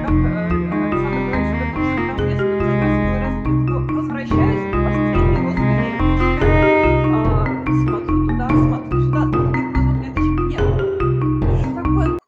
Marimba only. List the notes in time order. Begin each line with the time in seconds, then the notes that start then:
0.08 D#4
0.51 F4
0.72 D#4
0.92 F4
1.13 C4
1.33 C4
1.76 D#4
1.98 F4
2.19 G#4
2.39 G4
2.60 F4
2.82 D#4
3.25 C4
3.46 D#4
3.68 F4
3.89 D#4
4.10 A#3
4.32 D#4
4.73 F4
4.94 D#4
5.15 F4
5.36 C4
5.57 C4
6.00 D#4
6.20 F4
6.41 G#4
6.62 G4
6.84 F4
7.04 D#4
7.46 C4
7.67 D#4
7.88 F4
8.09 D#4
8.29 A#3
8.50 D#4
8.92 F4
9.13 D#4
9.34 F4
9.54 C4
9.75 C4
10.17 D#4
10.38 F4
10.58 G#4
10.79 G4
11.00 F4
11.22 D#4
11.64 C4
11.85 D#4
12.06 F4